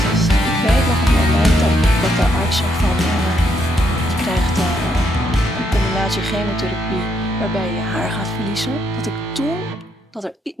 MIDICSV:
0, 0, Header, 1, 5, 480
1, 0, Start_track
1, 0, Tempo, 385604
1, 850, Time_signature, 4, 2, 24, 8
1, 4695, Tempo, 390371
1, 12775, End_track
2, 0, Start_track
2, 0, Title_t, "Overdriven electric guitar"
2, 0, Program_c, 0, 29
2, 0, Note_on_c, 0, 52, 107
2, 0, Note_on_c, 0, 57, 104
2, 129, Note_off_c, 0, 52, 0
2, 131, Note_on_c, 0, 45, 60
2, 134, Note_off_c, 0, 57, 0
2, 142, Note_on_c, 0, 52, 75
2, 324, Note_off_c, 0, 45, 0
2, 329, Note_off_c, 0, 52, 0
2, 367, Note_on_c, 0, 55, 91
2, 377, Note_on_c, 0, 62, 88
2, 384, Note_on_c, 0, 67, 106
2, 837, Note_on_c, 0, 52, 104
2, 840, Note_off_c, 0, 55, 0
2, 845, Note_off_c, 0, 62, 0
2, 849, Note_off_c, 0, 67, 0
2, 850, Note_on_c, 0, 59, 95
2, 854, Note_on_c, 0, 64, 108
2, 1312, Note_off_c, 0, 52, 0
2, 1315, Note_off_c, 0, 59, 0
2, 1317, Note_on_c, 0, 51, 94
2, 1320, Note_on_c, 0, 58, 101
2, 1323, Note_off_c, 0, 64, 0
2, 1336, Note_on_c, 0, 63, 102
2, 2272, Note_off_c, 0, 51, 0
2, 2275, Note_off_c, 0, 58, 0
2, 2277, Note_on_c, 0, 45, 82
2, 2283, Note_off_c, 0, 63, 0
2, 2286, Note_on_c, 0, 52, 93
2, 2298, Note_on_c, 0, 57, 104
2, 2515, Note_off_c, 0, 45, 0
2, 2519, Note_off_c, 0, 52, 0
2, 2521, Note_on_c, 0, 46, 86
2, 2525, Note_off_c, 0, 57, 0
2, 2532, Note_on_c, 0, 53, 91
2, 2540, Note_on_c, 0, 58, 103
2, 2757, Note_off_c, 0, 46, 0
2, 2760, Note_on_c, 0, 40, 88
2, 2762, Note_off_c, 0, 53, 0
2, 2766, Note_off_c, 0, 58, 0
2, 2767, Note_on_c, 0, 47, 93
2, 2780, Note_on_c, 0, 52, 104
2, 2993, Note_off_c, 0, 40, 0
2, 2996, Note_off_c, 0, 47, 0
2, 2998, Note_on_c, 0, 40, 82
2, 3010, Note_off_c, 0, 52, 0
2, 3011, Note_on_c, 0, 47, 82
2, 3015, Note_on_c, 0, 52, 85
2, 3228, Note_off_c, 0, 47, 0
2, 3232, Note_off_c, 0, 40, 0
2, 3237, Note_on_c, 0, 40, 76
2, 3243, Note_on_c, 0, 47, 83
2, 3251, Note_off_c, 0, 52, 0
2, 3256, Note_on_c, 0, 52, 83
2, 3472, Note_off_c, 0, 47, 0
2, 3476, Note_off_c, 0, 40, 0
2, 3481, Note_on_c, 0, 40, 87
2, 3487, Note_off_c, 0, 52, 0
2, 3487, Note_on_c, 0, 47, 83
2, 3492, Note_on_c, 0, 52, 94
2, 3702, Note_off_c, 0, 40, 0
2, 3710, Note_off_c, 0, 47, 0
2, 3717, Note_on_c, 0, 40, 74
2, 3725, Note_on_c, 0, 47, 76
2, 3731, Note_off_c, 0, 52, 0
2, 3736, Note_on_c, 0, 52, 86
2, 3946, Note_off_c, 0, 40, 0
2, 3954, Note_off_c, 0, 47, 0
2, 3960, Note_on_c, 0, 40, 71
2, 3967, Note_off_c, 0, 52, 0
2, 3969, Note_on_c, 0, 47, 76
2, 3972, Note_on_c, 0, 52, 84
2, 4187, Note_off_c, 0, 40, 0
2, 4201, Note_off_c, 0, 47, 0
2, 4202, Note_on_c, 0, 40, 73
2, 4215, Note_off_c, 0, 52, 0
2, 4216, Note_on_c, 0, 47, 81
2, 4220, Note_on_c, 0, 52, 94
2, 4437, Note_off_c, 0, 40, 0
2, 4449, Note_off_c, 0, 47, 0
2, 4452, Note_on_c, 0, 40, 73
2, 4461, Note_off_c, 0, 52, 0
2, 4464, Note_on_c, 0, 47, 72
2, 4466, Note_on_c, 0, 52, 83
2, 4672, Note_off_c, 0, 40, 0
2, 4684, Note_off_c, 0, 47, 0
2, 4687, Note_on_c, 0, 40, 79
2, 4693, Note_off_c, 0, 52, 0
2, 4699, Note_on_c, 0, 47, 84
2, 4708, Note_on_c, 0, 52, 92
2, 4913, Note_off_c, 0, 40, 0
2, 4922, Note_off_c, 0, 47, 0
2, 4928, Note_on_c, 0, 40, 75
2, 4934, Note_off_c, 0, 52, 0
2, 4937, Note_on_c, 0, 47, 76
2, 4949, Note_on_c, 0, 52, 81
2, 5152, Note_off_c, 0, 40, 0
2, 5162, Note_off_c, 0, 47, 0
2, 5167, Note_on_c, 0, 40, 72
2, 5168, Note_off_c, 0, 52, 0
2, 5177, Note_on_c, 0, 47, 75
2, 5183, Note_on_c, 0, 52, 75
2, 5396, Note_off_c, 0, 40, 0
2, 5406, Note_off_c, 0, 47, 0
2, 5411, Note_on_c, 0, 40, 82
2, 5412, Note_off_c, 0, 52, 0
2, 5421, Note_on_c, 0, 47, 89
2, 5426, Note_on_c, 0, 52, 81
2, 5638, Note_off_c, 0, 40, 0
2, 5649, Note_off_c, 0, 47, 0
2, 5653, Note_off_c, 0, 52, 0
2, 5653, Note_on_c, 0, 40, 71
2, 5664, Note_on_c, 0, 47, 70
2, 5668, Note_on_c, 0, 52, 74
2, 5871, Note_off_c, 0, 40, 0
2, 5886, Note_off_c, 0, 47, 0
2, 5886, Note_on_c, 0, 40, 74
2, 5891, Note_off_c, 0, 52, 0
2, 5901, Note_on_c, 0, 47, 72
2, 5906, Note_on_c, 0, 52, 76
2, 6112, Note_off_c, 0, 40, 0
2, 6123, Note_off_c, 0, 47, 0
2, 6127, Note_off_c, 0, 52, 0
2, 6127, Note_on_c, 0, 40, 71
2, 6138, Note_on_c, 0, 47, 72
2, 6142, Note_on_c, 0, 52, 80
2, 6352, Note_off_c, 0, 40, 0
2, 6356, Note_off_c, 0, 47, 0
2, 6366, Note_off_c, 0, 52, 0
2, 6366, Note_on_c, 0, 40, 73
2, 6370, Note_on_c, 0, 47, 73
2, 6381, Note_on_c, 0, 52, 66
2, 6584, Note_off_c, 0, 47, 0
2, 6589, Note_on_c, 0, 45, 78
2, 6594, Note_off_c, 0, 40, 0
2, 6601, Note_off_c, 0, 52, 0
2, 6618, Note_on_c, 0, 52, 80
2, 6643, Note_on_c, 0, 57, 83
2, 7062, Note_off_c, 0, 45, 0
2, 7067, Note_on_c, 0, 45, 70
2, 7091, Note_off_c, 0, 52, 0
2, 7096, Note_on_c, 0, 52, 79
2, 7109, Note_off_c, 0, 57, 0
2, 7114, Note_on_c, 0, 57, 82
2, 11948, Note_off_c, 0, 45, 0
2, 11977, Note_off_c, 0, 52, 0
2, 11995, Note_off_c, 0, 57, 0
2, 12775, End_track
3, 0, Start_track
3, 0, Title_t, "Overdriven electric guitar"
3, 0, Program_c, 1, 29
3, 0, Note_on_c, 1, 45, 94
3, 125, Note_off_c, 1, 45, 0
3, 12775, End_track
4, 0, Start_track
4, 0, Title_t, "Fingered electric bass"
4, 0, Program_c, 2, 33
4, 151, Note_on_c, 2, 33, 85
4, 365, Note_off_c, 2, 33, 0
4, 385, Note_on_c, 2, 43, 90
4, 823, Note_off_c, 2, 43, 0
4, 856, Note_on_c, 2, 40, 95
4, 1298, Note_off_c, 2, 40, 0
4, 1335, Note_on_c, 2, 39, 94
4, 2240, Note_off_c, 2, 39, 0
4, 2293, Note_on_c, 2, 33, 92
4, 2514, Note_off_c, 2, 33, 0
4, 2539, Note_on_c, 2, 34, 95
4, 2757, Note_off_c, 2, 34, 0
4, 2768, Note_on_c, 2, 28, 83
4, 2968, Note_off_c, 2, 28, 0
4, 3002, Note_on_c, 2, 28, 78
4, 3205, Note_off_c, 2, 28, 0
4, 3244, Note_on_c, 2, 28, 81
4, 3447, Note_off_c, 2, 28, 0
4, 3488, Note_on_c, 2, 28, 80
4, 3689, Note_off_c, 2, 28, 0
4, 3737, Note_on_c, 2, 40, 77
4, 3935, Note_off_c, 2, 40, 0
4, 3986, Note_on_c, 2, 40, 78
4, 4181, Note_off_c, 2, 40, 0
4, 4217, Note_on_c, 2, 28, 77
4, 4417, Note_off_c, 2, 28, 0
4, 4463, Note_on_c, 2, 28, 80
4, 4661, Note_off_c, 2, 28, 0
4, 4711, Note_on_c, 2, 28, 87
4, 4904, Note_off_c, 2, 28, 0
4, 4949, Note_on_c, 2, 28, 81
4, 5143, Note_off_c, 2, 28, 0
4, 5185, Note_on_c, 2, 35, 78
4, 5380, Note_off_c, 2, 35, 0
4, 5434, Note_on_c, 2, 40, 80
4, 5625, Note_off_c, 2, 40, 0
4, 5670, Note_on_c, 2, 28, 77
4, 5863, Note_off_c, 2, 28, 0
4, 5904, Note_on_c, 2, 32, 73
4, 6099, Note_off_c, 2, 32, 0
4, 6145, Note_on_c, 2, 28, 71
4, 6340, Note_off_c, 2, 28, 0
4, 6380, Note_on_c, 2, 35, 77
4, 6576, Note_off_c, 2, 35, 0
4, 6625, Note_on_c, 2, 33, 77
4, 6753, Note_off_c, 2, 33, 0
4, 7102, Note_on_c, 2, 33, 71
4, 11934, Note_off_c, 2, 33, 0
4, 12775, End_track
5, 0, Start_track
5, 0, Title_t, "Drums"
5, 379, Note_on_c, 9, 36, 103
5, 383, Note_on_c, 9, 46, 65
5, 504, Note_off_c, 9, 36, 0
5, 507, Note_off_c, 9, 46, 0
5, 854, Note_on_c, 9, 36, 108
5, 854, Note_on_c, 9, 46, 69
5, 978, Note_off_c, 9, 46, 0
5, 979, Note_off_c, 9, 36, 0
5, 1328, Note_on_c, 9, 46, 66
5, 1331, Note_on_c, 9, 36, 112
5, 1453, Note_off_c, 9, 46, 0
5, 1456, Note_off_c, 9, 36, 0
5, 1802, Note_on_c, 9, 46, 77
5, 1806, Note_on_c, 9, 38, 127
5, 1807, Note_on_c, 9, 36, 117
5, 1926, Note_off_c, 9, 46, 0
5, 1930, Note_off_c, 9, 38, 0
5, 1932, Note_off_c, 9, 36, 0
5, 2287, Note_on_c, 9, 36, 109
5, 2287, Note_on_c, 9, 46, 65
5, 2411, Note_off_c, 9, 36, 0
5, 2411, Note_off_c, 9, 46, 0
5, 2528, Note_on_c, 9, 38, 74
5, 2653, Note_off_c, 9, 38, 0
5, 2758, Note_on_c, 9, 46, 55
5, 2767, Note_on_c, 9, 36, 98
5, 2883, Note_off_c, 9, 46, 0
5, 2891, Note_off_c, 9, 36, 0
5, 3001, Note_on_c, 9, 46, 45
5, 3126, Note_off_c, 9, 46, 0
5, 3237, Note_on_c, 9, 46, 58
5, 3362, Note_off_c, 9, 46, 0
5, 3474, Note_on_c, 9, 46, 45
5, 3486, Note_on_c, 9, 36, 74
5, 3598, Note_off_c, 9, 46, 0
5, 3610, Note_off_c, 9, 36, 0
5, 3718, Note_on_c, 9, 46, 63
5, 3722, Note_on_c, 9, 38, 100
5, 3843, Note_off_c, 9, 46, 0
5, 3847, Note_off_c, 9, 38, 0
5, 3969, Note_on_c, 9, 46, 47
5, 4092, Note_on_c, 9, 38, 29
5, 4094, Note_off_c, 9, 46, 0
5, 4208, Note_on_c, 9, 46, 59
5, 4215, Note_on_c, 9, 36, 77
5, 4217, Note_off_c, 9, 38, 0
5, 4332, Note_off_c, 9, 46, 0
5, 4339, Note_off_c, 9, 36, 0
5, 4454, Note_on_c, 9, 46, 49
5, 4578, Note_off_c, 9, 46, 0
5, 4698, Note_on_c, 9, 46, 65
5, 4705, Note_on_c, 9, 36, 100
5, 4821, Note_off_c, 9, 46, 0
5, 4828, Note_off_c, 9, 36, 0
5, 4949, Note_on_c, 9, 46, 47
5, 5072, Note_off_c, 9, 46, 0
5, 5190, Note_on_c, 9, 46, 66
5, 5313, Note_off_c, 9, 46, 0
5, 5427, Note_on_c, 9, 36, 74
5, 5433, Note_on_c, 9, 46, 46
5, 5550, Note_off_c, 9, 36, 0
5, 5556, Note_off_c, 9, 46, 0
5, 5676, Note_on_c, 9, 46, 65
5, 5679, Note_on_c, 9, 38, 97
5, 5799, Note_off_c, 9, 46, 0
5, 5802, Note_off_c, 9, 38, 0
5, 5915, Note_on_c, 9, 46, 45
5, 6038, Note_off_c, 9, 46, 0
5, 6143, Note_on_c, 9, 36, 70
5, 6150, Note_on_c, 9, 38, 53
5, 6266, Note_off_c, 9, 36, 0
5, 6273, Note_off_c, 9, 38, 0
5, 6385, Note_on_c, 9, 43, 73
5, 6508, Note_off_c, 9, 43, 0
5, 6621, Note_on_c, 9, 36, 86
5, 6631, Note_on_c, 9, 38, 70
5, 6744, Note_off_c, 9, 36, 0
5, 6754, Note_off_c, 9, 38, 0
5, 7089, Note_on_c, 9, 49, 70
5, 7097, Note_on_c, 9, 36, 83
5, 7212, Note_off_c, 9, 49, 0
5, 7220, Note_off_c, 9, 36, 0
5, 12775, End_track
0, 0, End_of_file